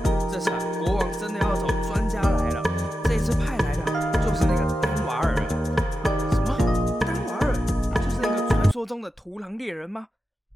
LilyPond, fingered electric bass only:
\new Staff \with { instrumentName = "Fingered electric bass" } { \clef bass \time 4/4 \key ees \major \tempo 4 = 110 r1 | ees,8. f,8 r16 ees,4 bes,,8 r8 d,8 | ees,8. d,8 r16 d,8 ees,8. r8. aes,,8 | bes,,8. c,8 r16 bes,,4 f,,8 r8 aes,,8 | }